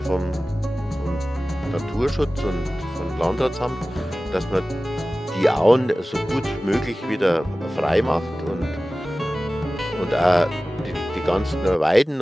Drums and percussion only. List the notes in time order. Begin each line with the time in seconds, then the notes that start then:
0.04 high conga, maracas
0.19 high conga, maracas
0.33 high conga, maracas
0.47 high conga, maracas
0.62 high conga, maracas
0.77 high conga, maracas
0.91 high conga, maracas
1.05 high conga, maracas
1.20 high conga, maracas
1.34 high conga, maracas
1.49 high conga, maracas
1.63 high conga, low conga, maracas
1.78 high conga, low conga, maracas
1.93 high conga, maracas
2.07 high conga, maracas
2.22 high conga, maracas
2.36 high conga, maracas
2.51 high conga, maracas
2.65 high conga, maracas
2.80 high conga, maracas
2.95 high conga, maracas
3.09 high conga, maracas
3.23 high conga, maracas
3.38 high conga, maracas
3.53 high conga, maracas
3.67 high conga, maracas
3.81 high conga, maracas
3.96 high conga, low conga, maracas
4.11 high conga, low conga, maracas
4.25 high conga, maracas
4.39 high conga, maracas
4.54 high conga, maracas
4.68 high conga, maracas
4.84 high conga, maracas
4.98 high conga, maracas
5.13 maracas
5.27 high conga, maracas
5.41 high conga, maracas
5.56 high conga, maracas
5.71 high conga, maracas
6.14 high conga, maracas
6.29 high conga, maracas
6.43 high conga, maracas
6.72 high conga, maracas
7.01 high conga
7.16 high conga
7.29 high conga
7.44 high conga
7.59 high conga
7.73 high conga
7.88 high conga
8.03 high conga
8.32 high conga
8.47 high conga
8.62 low conga
8.76 high conga, low conga
8.90 high conga
9.05 high conga
9.19 high conga
9.33 high conga
9.48 high conga
9.62 high conga
9.77 high conga
9.91 high conga
10.06 high conga
10.20 high conga
10.35 high conga
10.49 high conga
10.64 high conga
10.79 high conga
10.93 low conga
11.07 high conga
11.22 high conga
11.36 high conga
11.51 high conga
11.66 maracas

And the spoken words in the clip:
vom, vom Naturschutz und vom Landratsamt, dass man die Auen so gut möglich wieder frei macht und, und auch die, die ganzen Weiden